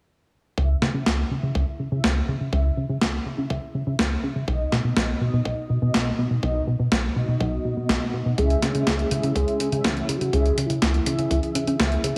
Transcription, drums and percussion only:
0.58 kick loud
0.82 snare medium
1.06 kick loud
1.06 snare loud
1.55 kick loud
2.04 kick loud
2.04 snare loud
2.53 kick loud
3.01 kick loud
3.01 snare loud
3.50 kick loud
3.99 kick loud
3.99 snare loud
4.48 kick loud
4.72 snare medium
4.97 kick loud
4.97 snare loud
5.45 kick loud
5.94 kick loud
5.94 snare loud
6.43 kick loud
6.92 kick loud
6.92 snare loud
7.41 kick loud
7.89 kick loud
7.89 snare loud
8.38 kick loud
8.38 closed hi-hat soft
8.50 closed hi-hat soft
8.62 snare medium
8.62 closed hi-hat medium
8.75 closed hi-hat soft
8.87 kick loud
8.87 snare loud
8.87 closed hi-hat soft
8.99 closed hi-hat soft
9.11 closed hi-hat medium
9.23 closed hi-hat soft
9.36 kick loud
9.36 closed hi-hat soft
9.48 closed hi-hat soft
9.60 closed hi-hat medium
9.72 closed hi-hat soft
9.84 kick loud
9.84 snare loud
9.84 closed hi-hat soft
9.97 closed hi-hat soft
10.09 closed hi-hat medium
10.21 closed hi-hat soft
10.33 kick loud
10.33 closed hi-hat medium
10.46 closed hi-hat soft
10.58 closed hi-hat medium
10.70 closed hi-hat soft
10.82 kick loud
10.82 snare loud
10.82 closed hi-hat soft
10.94 closed hi-hat soft
11.06 closed hi-hat medium
11.19 closed hi-hat soft
11.31 kick loud
11.31 closed hi-hat soft
11.43 closed hi-hat soft
11.55 closed hi-hat medium
11.67 closed hi-hat soft
11.80 kick loud
11.80 snare loud
11.80 closed hi-hat medium
11.92 closed hi-hat soft
12.04 closed hi-hat medium

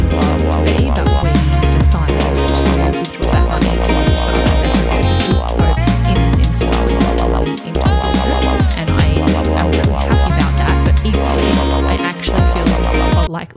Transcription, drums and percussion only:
0.10 shaker medium
0.21 snare loud
0.21 closed hi-hat medium
0.21 shaker medium
0.39 closed hi-hat soft
0.39 shaker soft
0.67 snare soft
0.67 shaker medium
0.78 kick loud
0.78 closed hi-hat medium
0.78 shaker medium
0.96 closed hi-hat medium
0.96 shaker soft
1.06 kick loud
1.25 shaker medium
1.35 snare loud
1.35 closed hi-hat medium
1.35 shaker medium
1.53 closed hi-hat medium
1.53 shaker soft
1.80 kick loud
1.80 shaker medium
1.91 closed hi-hat medium
1.91 shaker medium
2.08 closed hi-hat medium
2.08 shaker soft
2.20 snare medium
2.37 shaker medium
2.48 closed hi-hat medium
2.48 shaker medium
2.66 snare loud
2.66 closed hi-hat medium
2.66 shaker soft
2.93 shaker medium
3.04 closed hi-hat medium
3.04 shaker medium
3.22 closed hi-hat medium
3.22 closed hi-hat soft
3.22 shaker soft
3.24 closed hi-hat soft
3.28 closed hi-hat soft
3.30 closed hi-hat soft
3.32 kick loud
3.32 closed hi-hat soft
3.51 shaker medium
3.62 snare loud
3.62 closed hi-hat medium
3.62 shaker medium
3.79 shaker soft
3.84 closed hi-hat medium
4.06 kick loud
4.06 shaker medium
4.18 closed hi-hat medium
4.18 shaker medium
4.35 closed hi-hat medium
4.35 shaker soft
4.46 kick loud
4.46 snare medium
4.64 shaker medium
4.74 snare loud
4.74 closed hi-hat medium
4.74 shaker medium
4.92 closed hi-hat medium
4.92 shaker soft
5.03 closed hi-hat medium
5.12 closed hi-hat medium
5.20 snare medium
5.20 closed hi-hat medium
5.20 shaker medium
5.23 closed hi-hat medium
5.25 closed hi-hat medium
5.28 kick loud
5.28 closed hi-hat soft
5.31 closed hi-hat medium
5.31 shaker medium
5.49 closed hi-hat medium
5.49 shaker soft
5.59 kick loud
5.77 shaker medium
5.87 snare loud
5.87 closed hi-hat medium
5.87 shaker medium
6.05 closed hi-hat medium
6.05 shaker soft
6.33 kick loud
6.33 shaker medium
6.44 closed hi-hat medium
6.44 shaker medium
6.61 closed hi-hat medium
6.61 shaker soft
6.72 snare medium
6.89 shaker medium
7.00 snare loud
7.00 closed hi-hat medium
7.00 shaker medium
7.18 closed hi-hat medium
7.18 shaker soft
7.47 shaker medium
7.57 closed hi-hat medium
7.57 shaker medium
7.74 closed hi-hat medium
7.74 shaker soft
7.86 kick loud
8.03 shaker medium
8.14 snare loud
8.14 closed hi-hat medium
8.14 shaker medium
8.32 closed hi-hat medium
8.32 shaker soft
8.59 kick loud
8.59 shaker medium
8.70 closed hi-hat medium
8.70 shaker medium
8.88 closed hi-hat medium
8.88 shaker soft
8.99 kick loud
8.99 snare medium
9.16 shaker medium
9.27 snare loud
9.27 closed hi-hat medium
9.27 shaker medium
9.44 closed hi-hat medium
9.44 shaker soft
9.73 snare medium
9.73 shaker medium
9.84 kick loud
9.84 closed hi-hat medium
9.84 shaker medium
10.01 closed hi-hat medium
10.01 shaker soft
10.12 kick loud
10.30 shaker medium
10.40 snare loud
10.40 closed hi-hat medium
10.40 shaker medium
10.58 closed hi-hat medium
10.58 shaker soft
10.86 kick loud
10.86 shaker medium
10.97 closed hi-hat medium
10.97 shaker medium
11.14 closed hi-hat medium
11.14 shaker soft
11.25 snare soft
11.30 snare soft
11.34 snare soft
11.38 snare soft
11.38 shaker medium
11.43 snare soft
11.45 snare soft
11.48 snare soft
11.51 snare soft
11.53 snare loud
11.53 closed hi-hat medium
11.53 shaker medium
11.70 closed hi-hat medium
11.70 shaker soft
11.99 shaker medium
12.10 closed hi-hat medium
12.10 shaker medium
12.27 closed hi-hat medium
12.27 shaker soft
12.38 kick loud
12.56 closed hi-hat soft
12.56 shaker medium
12.66 snare loud
12.66 closed hi-hat medium
12.66 shaker medium
12.84 closed hi-hat medium
12.84 shaker soft
13.12 kick loud
13.12 shaker medium
13.23 closed hi-hat medium
13.23 shaker medium

